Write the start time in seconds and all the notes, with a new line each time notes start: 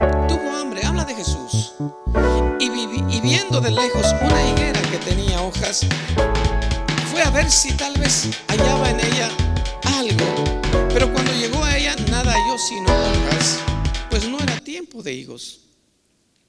Already playing: E5
0.01 D2 A3 D4 F#4 C#5
0.83 C#2
1.27 D2
1.53 A2
1.80 D3
2.07 A#1
2.15 B1 A3 D4 F#4 A#4
2.24 B4
2.97 F#2
3.23 B2
3.50 B2
3.67 A2
3.77 B4 B5
3.94 C#2 D5
4.04 D2 E5
4.21 D#2 F#5
4.29 E1 G#3 D4 E4 B4, kick, closed hi-hat
4.47 closed hi-hat
4.57 kick, closed hi-hat
4.74 snare, closed hi-hat
4.84 snare, closed hi-hat
5.01 closed hi-hat
5.11 G#1, kick, closed hi-hat
5.28 kick, closed hi-hat
5.37 closed hi-hat
5.55 B1, closed hi-hat
5.64 closed hi-hat
5.82 F#2, closed hi-hat
5.91 snare, closed hi-hat
6.08 E2, closed hi-hat
6.16 A1 A3 E4 G#4 C#5, kick, closed hi-hat
6.35 snare, closed hi-hat
6.45 kick, closed hi-hat
6.62 closed hi-hat
6.71 kick, closed hi-hat
6.88 snare, closed hi-hat
6.98 snare, closed hi-hat
7.15 closed hi-hat
7.25 A1, kick, closed hi-hat
7.43 kick, closed hi-hat
7.52 closed hi-hat
7.69 C#2, closed hi-hat
7.79 closed hi-hat
7.95 E2, kick, closed hi-hat
8.05 snare, closed hi-hat
8.23 A2, closed hi-hat
8.32 closed hi-hat
8.49 C#2, snare, closed hi-hat
8.58 D2 A3 D4 F#4 C#5, kick, closed hi-hat
8.76 closed hi-hat
8.85 kick, closed hi-hat
9.02 snare, closed hi-hat
9.12 snare, closed hi-hat
9.30 closed hi-hat
9.39 E2, kick, closed hi-hat
9.56 kick, closed hi-hat
9.65 closed hi-hat
9.82 F#2, closed hi-hat
9.92 closed hi-hat
10.10 A2, closed hi-hat
10.19 A3 D4 F#4 B4, snare, closed hi-hat
10.37 D3, closed hi-hat
10.46 kick, closed hi-hat
10.63 F1, snare, closed hi-hat
10.72 F#1 A#3 E4 F#4 C#5, kick, closed hi-hat
10.90 closed hi-hat
11.00 kick, closed hi-hat
11.17 snare, closed hi-hat
11.26 snare, closed hi-hat
11.44 closed hi-hat
11.53 A#1, kick, closed hi-hat
11.71 kick, closed hi-hat
11.80 closed hi-hat
11.97 C#2, closed hi-hat
12.07 E2, kick, closed hi-hat
12.24 C#2, kick, closed hi-hat
12.35 A#5
12.87 E1 B3 E4 G#4 D5, kick, closed hi-hat, crash
13.04 closed hi-hat
13.14 kick, closed hi-hat
13.31 snare, closed hi-hat
13.41 snare, closed hi-hat
13.58 closed hi-hat
13.68 G#1, kick, closed hi-hat
13.85 kick, closed hi-hat
13.94 closed hi-hat
14.12 B1, closed hi-hat
14.22 closed hi-hat
14.39 F#2, closed hi-hat
14.48 snare, closed hi-hat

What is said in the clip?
tuvo hambre, habla de Jesús. Y, y, viendo de lejos una higuera que tenía hojas, fue a ver si tal vez hallaba en ella algo, pero cuando llegó a ella nada halló sino hojas, pues no era tiempo de higos.